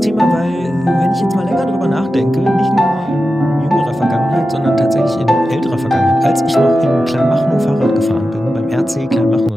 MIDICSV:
0, 0, Header, 1, 2, 480
1, 0, Start_track
1, 0, Key_signature, 0, "minor"
1, 0, Tempo, 648649
1, 158, Time_signature, 4, 2, 24, 8
1, 1593, Tempo, 630915
1, 6393, Tempo, 663717
1, 7135, End_track
2, 0, Start_track
2, 0, Title_t, "Felt piano"
2, 0, Program_c, 0, 0
2, 0, Control_c, 0, 64, 127
2, 0, Note_on_c, 0, 40, 53
2, 0, Note_on_c, 0, 47, 42
2, 0, Note_on_c, 0, 52, 49
2, 0, Note_on_c, 0, 56, 39
2, 0, Note_on_c, 0, 59, 49
2, 0, Note_on_c, 0, 68, 43
2, 0, Note_on_c, 0, 76, 58
2, 0, Note_on_c, 0, 77, 65
2, 128, Note_off_c, 0, 68, 0
2, 129, Note_off_c, 0, 40, 0
2, 129, Note_off_c, 0, 59, 0
2, 142, Note_off_c, 0, 47, 0
2, 145, Note_on_c, 0, 81, 78
2, 151, Note_off_c, 0, 56, 0
2, 159, Note_on_c, 0, 72, 56
2, 160, Note_on_c, 0, 41, 50
2, 166, Note_off_c, 0, 76, 0
2, 166, Control_c, 0, 64, 0
2, 167, Note_off_c, 0, 52, 0
2, 171, Note_off_c, 0, 77, 0
2, 304, Control_c, 0, 64, 127
2, 410, Note_on_c, 0, 48, 41
2, 637, Note_on_c, 0, 53, 45
2, 643, Note_on_c, 0, 79, 72
2, 653, Note_off_c, 0, 81, 0
2, 879, Note_on_c, 0, 55, 49
2, 1092, Note_off_c, 0, 72, 0
2, 1115, Note_on_c, 0, 60, 48
2, 1124, Note_on_c, 0, 77, 58
2, 1134, Note_on_c, 0, 72, 40
2, 1135, Note_off_c, 0, 79, 0
2, 1333, Note_off_c, 0, 48, 0
2, 1337, Note_off_c, 0, 55, 0
2, 1348, Note_on_c, 0, 55, 43
2, 1560, Note_off_c, 0, 53, 0
2, 1564, Note_off_c, 0, 77, 0
2, 1578, Note_on_c, 0, 48, 46
2, 1807, Note_off_c, 0, 55, 0
2, 1818, Note_on_c, 0, 55, 48
2, 1828, Note_on_c, 0, 79, 72
2, 2037, Note_off_c, 0, 60, 0
2, 2041, Note_off_c, 0, 41, 0
2, 2046, Note_off_c, 0, 72, 0
2, 2047, Note_off_c, 0, 48, 0
2, 2050, Note_on_c, 0, 38, 52
2, 2055, Note_off_c, 0, 55, 0
2, 2067, Note_on_c, 0, 81, 87
2, 2075, Note_off_c, 0, 79, 0
2, 2079, Control_c, 0, 64, 0
2, 2086, Note_on_c, 0, 77, 65
2, 2214, Control_c, 0, 64, 127
2, 2297, Note_on_c, 0, 45, 44
2, 2543, Note_on_c, 0, 50, 53
2, 2765, Note_off_c, 0, 81, 0
2, 2776, Note_on_c, 0, 81, 64
2, 2779, Note_on_c, 0, 53, 50
2, 2999, Note_off_c, 0, 81, 0
2, 3013, Note_on_c, 0, 79, 66
2, 3017, Note_on_c, 0, 57, 54
2, 3223, Note_off_c, 0, 45, 0
2, 3235, Note_off_c, 0, 77, 0
2, 3236, Note_off_c, 0, 53, 0
2, 3236, Note_off_c, 0, 79, 0
2, 3247, Note_on_c, 0, 77, 62
2, 3248, Note_on_c, 0, 53, 52
2, 3467, Note_off_c, 0, 50, 0
2, 3475, Note_off_c, 0, 77, 0
2, 3495, Note_on_c, 0, 45, 49
2, 3496, Note_on_c, 0, 76, 63
2, 3721, Note_off_c, 0, 76, 0
2, 3731, Note_off_c, 0, 53, 0
2, 3742, Note_on_c, 0, 53, 48
2, 3743, Note_on_c, 0, 74, 65
2, 3937, Note_off_c, 0, 38, 0
2, 3948, Note_off_c, 0, 57, 0
2, 3962, Note_off_c, 0, 45, 0
2, 3963, Note_off_c, 0, 74, 0
2, 3972, Note_off_c, 0, 53, 0
2, 3973, Note_on_c, 0, 81, 95
2, 3979, Note_on_c, 0, 72, 72
2, 3980, Note_on_c, 0, 40, 56
2, 3988, Control_c, 0, 64, 0
2, 4111, Control_c, 0, 64, 127
2, 4220, Note_on_c, 0, 48, 51
2, 4450, Note_on_c, 0, 79, 98
2, 4467, Note_on_c, 0, 52, 59
2, 4473, Note_off_c, 0, 81, 0
2, 4681, Note_off_c, 0, 79, 0
2, 4699, Note_on_c, 0, 77, 80
2, 4711, Note_on_c, 0, 60, 57
2, 4914, Note_off_c, 0, 72, 0
2, 4916, Note_off_c, 0, 40, 0
2, 4924, Note_off_c, 0, 48, 0
2, 4930, Note_on_c, 0, 76, 87
2, 4933, Note_off_c, 0, 52, 0
2, 4939, Note_on_c, 0, 68, 59
2, 4941, Note_off_c, 0, 60, 0
2, 4949, Note_off_c, 0, 77, 0
2, 4949, Note_on_c, 0, 40, 70
2, 4956, Control_c, 0, 64, 0
2, 5088, Control_c, 0, 64, 127
2, 5171, Note_on_c, 0, 74, 80
2, 5184, Note_on_c, 0, 47, 50
2, 5185, Note_off_c, 0, 76, 0
2, 5416, Note_on_c, 0, 76, 86
2, 5428, Note_off_c, 0, 74, 0
2, 5434, Note_on_c, 0, 50, 53
2, 5673, Note_on_c, 0, 56, 57
2, 5879, Note_off_c, 0, 68, 0
2, 5885, Note_off_c, 0, 40, 0
2, 5889, Note_off_c, 0, 47, 0
2, 5898, Note_on_c, 0, 72, 81
2, 5900, Note_off_c, 0, 50, 0
2, 5905, Note_off_c, 0, 56, 0
2, 5910, Note_on_c, 0, 64, 50
2, 5914, Note_on_c, 0, 45, 61
2, 5920, Note_off_c, 0, 76, 0
2, 5920, Control_c, 0, 64, 0
2, 6047, Control_c, 0, 64, 127
2, 6150, Note_on_c, 0, 52, 57
2, 6392, Note_on_c, 0, 60, 55
2, 6609, Note_off_c, 0, 52, 0
2, 6620, Note_on_c, 0, 52, 60
2, 6850, Note_off_c, 0, 45, 0
2, 6861, Note_on_c, 0, 45, 60
2, 7102, Note_off_c, 0, 52, 0
2, 7113, Note_on_c, 0, 52, 54
2, 7135, Note_off_c, 0, 45, 0
2, 7135, Note_off_c, 0, 52, 0
2, 7135, Note_off_c, 0, 60, 0
2, 7135, Note_off_c, 0, 64, 0
2, 7135, Note_off_c, 0, 72, 0
2, 7135, End_track
0, 0, End_of_file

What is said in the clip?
Thema, weil wenn ich jetzt mal länger drüber nachdenke, nicht nur in jüngerer Vergangenheit, sondern tatsächlich in älterer Vergangenheit, als ich noch in Kleinmachnow Fahrrad gefahren bin, beim RC Kleinmachnow,